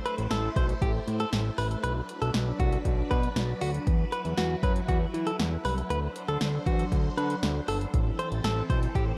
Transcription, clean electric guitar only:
0, 0, Header, 1, 2, 480
1, 0, Start_track
1, 0, Tempo, 508475
1, 1732, Time_signature, 4, 2, 24, 8
1, 8656, End_track
2, 0, Start_track
2, 0, Title_t, "Clean electric guitar"
2, 0, Program_c, 0, 27
2, 53, Note_on_c, 0, 71, 80
2, 135, Note_off_c, 0, 71, 0
2, 294, Note_on_c, 0, 69, 81
2, 458, Note_off_c, 0, 69, 0
2, 534, Note_on_c, 0, 72, 78
2, 616, Note_off_c, 0, 72, 0
2, 774, Note_on_c, 0, 67, 86
2, 856, Note_off_c, 0, 67, 0
2, 1134, Note_on_c, 0, 69, 75
2, 1216, Note_off_c, 0, 69, 0
2, 1494, Note_on_c, 0, 71, 80
2, 1576, Note_off_c, 0, 71, 0
2, 1732, Note_on_c, 0, 71, 102
2, 1815, Note_off_c, 0, 71, 0
2, 2093, Note_on_c, 0, 69, 80
2, 2175, Note_off_c, 0, 69, 0
2, 2453, Note_on_c, 0, 66, 75
2, 2618, Note_off_c, 0, 66, 0
2, 2933, Note_on_c, 0, 71, 78
2, 3098, Note_off_c, 0, 71, 0
2, 3412, Note_on_c, 0, 66, 84
2, 3494, Note_off_c, 0, 66, 0
2, 3893, Note_on_c, 0, 71, 79
2, 3975, Note_off_c, 0, 71, 0
2, 4133, Note_on_c, 0, 66, 79
2, 4298, Note_off_c, 0, 66, 0
2, 4374, Note_on_c, 0, 71, 76
2, 4456, Note_off_c, 0, 71, 0
2, 4614, Note_on_c, 0, 66, 82
2, 4696, Note_off_c, 0, 66, 0
2, 4973, Note_on_c, 0, 69, 75
2, 5055, Note_off_c, 0, 69, 0
2, 5334, Note_on_c, 0, 71, 83
2, 5416, Note_off_c, 0, 71, 0
2, 5573, Note_on_c, 0, 71, 97
2, 5655, Note_off_c, 0, 71, 0
2, 5933, Note_on_c, 0, 69, 81
2, 6015, Note_off_c, 0, 69, 0
2, 6294, Note_on_c, 0, 66, 78
2, 6459, Note_off_c, 0, 66, 0
2, 6773, Note_on_c, 0, 71, 81
2, 6938, Note_off_c, 0, 71, 0
2, 7254, Note_on_c, 0, 69, 87
2, 7336, Note_off_c, 0, 69, 0
2, 7732, Note_on_c, 0, 72, 79
2, 7814, Note_off_c, 0, 72, 0
2, 7973, Note_on_c, 0, 69, 78
2, 8137, Note_off_c, 0, 69, 0
2, 8212, Note_on_c, 0, 72, 78
2, 8295, Note_off_c, 0, 72, 0
2, 8454, Note_on_c, 0, 67, 81
2, 8536, Note_off_c, 0, 67, 0
2, 8656, End_track
0, 0, End_of_file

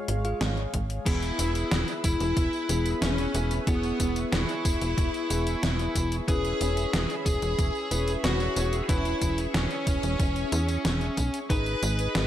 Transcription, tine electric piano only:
0, 0, Header, 1, 2, 480
1, 0, Start_track
1, 0, Tempo, 652174
1, 782, Time_signature, 4, 2, 24, 8
1, 9028, End_track
2, 0, Start_track
2, 0, Title_t, "Tine electric piano"
2, 0, Program_c, 0, 4
2, 182, Note_on_c, 0, 65, 71
2, 183, Note_on_c, 0, 68, 68
2, 183, Note_on_c, 0, 77, 81
2, 282, Note_off_c, 0, 65, 0
2, 282, Note_off_c, 0, 77, 0
2, 283, Note_off_c, 0, 68, 0
2, 783, Note_on_c, 0, 59, 98
2, 783, Note_on_c, 0, 64, 89
2, 783, Note_on_c, 0, 68, 106
2, 1954, Note_off_c, 0, 59, 0
2, 1954, Note_off_c, 0, 64, 0
2, 1954, Note_off_c, 0, 68, 0
2, 1982, Note_on_c, 0, 64, 75
2, 1983, Note_on_c, 0, 59, 81
2, 1983, Note_on_c, 0, 68, 87
2, 2674, Note_off_c, 0, 59, 0
2, 2674, Note_off_c, 0, 64, 0
2, 2674, Note_off_c, 0, 68, 0
2, 2702, Note_on_c, 0, 59, 95
2, 2702, Note_on_c, 0, 64, 89
2, 2703, Note_on_c, 0, 68, 109
2, 3873, Note_off_c, 0, 59, 0
2, 3873, Note_off_c, 0, 64, 0
2, 3874, Note_off_c, 0, 68, 0
2, 3902, Note_on_c, 0, 59, 83
2, 3902, Note_on_c, 0, 64, 73
2, 3902, Note_on_c, 0, 68, 90
2, 4593, Note_off_c, 0, 59, 0
2, 4593, Note_off_c, 0, 64, 0
2, 4593, Note_off_c, 0, 68, 0
2, 4622, Note_on_c, 0, 61, 101
2, 4622, Note_on_c, 0, 64, 91
2, 4622, Note_on_c, 0, 71, 107
2, 5793, Note_off_c, 0, 61, 0
2, 5793, Note_off_c, 0, 64, 0
2, 5793, Note_off_c, 0, 71, 0
2, 5823, Note_on_c, 0, 61, 82
2, 5823, Note_on_c, 0, 64, 73
2, 5823, Note_on_c, 0, 71, 90
2, 6514, Note_off_c, 0, 61, 0
2, 6514, Note_off_c, 0, 64, 0
2, 6514, Note_off_c, 0, 71, 0
2, 6543, Note_on_c, 0, 71, 108
2, 6544, Note_on_c, 0, 61, 98
2, 6544, Note_on_c, 0, 64, 88
2, 7714, Note_off_c, 0, 61, 0
2, 7714, Note_off_c, 0, 64, 0
2, 7714, Note_off_c, 0, 71, 0
2, 7863, Note_on_c, 0, 61, 73
2, 7863, Note_on_c, 0, 64, 68
2, 7863, Note_on_c, 0, 73, 82
2, 7963, Note_off_c, 0, 61, 0
2, 7963, Note_off_c, 0, 64, 0
2, 7963, Note_off_c, 0, 73, 0
2, 8463, Note_on_c, 0, 63, 97
2, 8464, Note_on_c, 0, 68, 88
2, 8464, Note_on_c, 0, 71, 106
2, 9028, Note_off_c, 0, 63, 0
2, 9028, Note_off_c, 0, 68, 0
2, 9028, Note_off_c, 0, 71, 0
2, 9028, End_track
0, 0, End_of_file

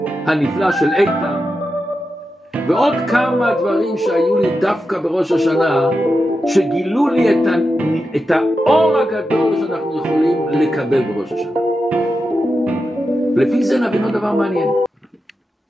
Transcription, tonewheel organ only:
0, 0, Header, 1, 2, 480
1, 0, Start_track
1, 0, Key_signature, 0, "major"
1, 0, Tempo, 374532
1, 557, Time_signature, 4, 2, 24, 8
1, 19043, End_track
2, 0, Start_track
2, 0, Title_t, "Tonewheel organ"
2, 0, Program_c, 0, 16
2, 898, Note_on_c, 0, 79, 117
2, 1330, Note_off_c, 0, 79, 0
2, 1373, Note_on_c, 0, 76, 122
2, 1524, Note_off_c, 0, 76, 0
2, 1570, Note_on_c, 0, 74, 92
2, 1991, Note_off_c, 0, 74, 0
2, 2061, Note_on_c, 0, 74, 96
2, 2476, Note_off_c, 0, 74, 0
2, 3493, Note_on_c, 0, 76, 90
2, 3911, Note_off_c, 0, 76, 0
2, 3971, Note_on_c, 0, 74, 106
2, 4245, Note_off_c, 0, 74, 0
2, 4253, Note_on_c, 0, 71, 100
2, 4401, Note_off_c, 0, 71, 0
2, 4430, Note_on_c, 0, 72, 98
2, 4714, Note_off_c, 0, 72, 0
2, 4733, Note_on_c, 0, 64, 77
2, 4881, Note_off_c, 0, 64, 0
2, 4915, Note_on_c, 0, 69, 88
2, 5197, Note_off_c, 0, 69, 0
2, 5201, Note_on_c, 0, 71, 115
2, 5639, Note_off_c, 0, 71, 0
2, 6801, Note_on_c, 0, 70, 83
2, 6822, Note_on_c, 0, 64, 74
2, 7098, Note_off_c, 0, 64, 0
2, 7107, Note_on_c, 0, 71, 109
2, 7114, Note_on_c, 0, 67, 79
2, 7118, Note_off_c, 0, 70, 0
2, 7712, Note_off_c, 0, 67, 0
2, 7762, Note_on_c, 0, 70, 91
2, 7771, Note_on_c, 0, 64, 72
2, 7773, Note_off_c, 0, 71, 0
2, 8052, Note_off_c, 0, 64, 0
2, 8061, Note_on_c, 0, 67, 82
2, 8068, Note_on_c, 0, 64, 62
2, 8079, Note_off_c, 0, 70, 0
2, 8138, Note_off_c, 0, 67, 0
2, 8143, Note_off_c, 0, 64, 0
2, 8243, Note_on_c, 0, 65, 85
2, 8245, Note_on_c, 0, 62, 59
2, 8685, Note_off_c, 0, 65, 0
2, 8686, Note_off_c, 0, 62, 0
2, 9060, Note_on_c, 0, 59, 57
2, 9060, Note_on_c, 0, 64, 83
2, 9953, Note_off_c, 0, 59, 0
2, 9953, Note_off_c, 0, 64, 0
2, 10659, Note_on_c, 0, 69, 83
2, 10660, Note_on_c, 0, 64, 69
2, 10939, Note_off_c, 0, 64, 0
2, 10939, Note_off_c, 0, 69, 0
2, 10990, Note_on_c, 0, 69, 80
2, 10991, Note_on_c, 0, 72, 109
2, 11573, Note_off_c, 0, 69, 0
2, 11574, Note_off_c, 0, 72, 0
2, 11931, Note_on_c, 0, 67, 86
2, 11935, Note_on_c, 0, 64, 66
2, 12370, Note_off_c, 0, 64, 0
2, 12409, Note_off_c, 0, 67, 0
2, 12416, Note_on_c, 0, 70, 78
2, 12425, Note_on_c, 0, 67, 59
2, 13792, Note_off_c, 0, 70, 0
2, 13797, Note_off_c, 0, 67, 0
2, 14492, Note_on_c, 0, 69, 86
2, 14506, Note_on_c, 0, 65, 72
2, 14630, Note_off_c, 0, 69, 0
2, 14640, Note_off_c, 0, 65, 0
2, 14810, Note_on_c, 0, 70, 107
2, 14813, Note_on_c, 0, 65, 82
2, 15711, Note_off_c, 0, 65, 0
2, 15771, Note_on_c, 0, 64, 66
2, 15778, Note_on_c, 0, 67, 82
2, 15789, Note_off_c, 0, 70, 0
2, 15918, Note_off_c, 0, 64, 0
2, 15934, Note_on_c, 0, 63, 79
2, 15937, Note_off_c, 0, 67, 0
2, 15945, Note_on_c, 0, 59, 68
2, 16373, Note_off_c, 0, 63, 0
2, 16379, Note_off_c, 0, 59, 0
2, 16616, Note_on_c, 0, 61, 53
2, 16722, Note_off_c, 0, 61, 0
2, 16759, Note_on_c, 0, 59, 58
2, 16762, Note_on_c, 0, 62, 78
2, 17644, Note_off_c, 0, 59, 0
2, 17645, Note_off_c, 0, 62, 0
2, 18349, Note_on_c, 0, 70, 92
2, 18351, Note_on_c, 0, 64, 76
2, 18483, Note_off_c, 0, 70, 0
2, 18485, Note_off_c, 0, 64, 0
2, 18649, Note_on_c, 0, 71, 108
2, 18661, Note_on_c, 0, 67, 85
2, 19043, Note_off_c, 0, 67, 0
2, 19043, Note_off_c, 0, 71, 0
2, 19043, End_track
0, 0, End_of_file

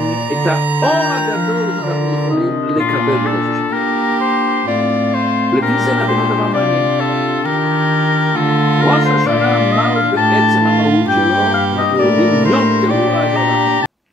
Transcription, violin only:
0, 0, Header, 1, 2, 480
1, 0, Start_track
1, 0, Key_signature, -2, "major"
1, 0, Tempo, 985222
1, 1359, Time_signature, 3, 2, 24, 8
1, 1360, Tempo, 940439
1, 2800, Tempo, 913242
1, 7134, End_track
2, 0, Start_track
2, 0, Title_t, "Violin"
2, 0, Program_c, 0, 40
2, 0, Note_on_c, 0, 82, 78
2, 1106, Note_off_c, 0, 82, 0
2, 1364, Note_on_c, 0, 62, 63
2, 1820, Note_off_c, 0, 62, 0
2, 1841, Note_on_c, 0, 67, 73
2, 2322, Note_on_c, 0, 65, 55
2, 2330, Note_off_c, 0, 67, 0
2, 2801, Note_off_c, 0, 65, 0
2, 2805, Note_on_c, 0, 67, 64
2, 3281, Note_off_c, 0, 67, 0
2, 3291, Note_on_c, 0, 65, 63
2, 3762, Note_off_c, 0, 65, 0
2, 3770, Note_on_c, 0, 67, 68
2, 4242, Note_on_c, 0, 65, 76
2, 4250, Note_off_c, 0, 67, 0
2, 4715, Note_off_c, 0, 65, 0
2, 4718, Note_on_c, 0, 65, 72
2, 5186, Note_off_c, 0, 65, 0
2, 5192, Note_on_c, 0, 67, 64
2, 5429, Note_off_c, 0, 67, 0
2, 5436, Note_on_c, 0, 65, 72
2, 5671, Note_off_c, 0, 65, 0
2, 5676, Note_on_c, 0, 67, 77
2, 6146, Note_off_c, 0, 67, 0
2, 6150, Note_on_c, 0, 70, 76
2, 6625, Note_off_c, 0, 70, 0
2, 6632, Note_on_c, 0, 67, 77
2, 7134, Note_off_c, 0, 67, 0
2, 7134, End_track
0, 0, End_of_file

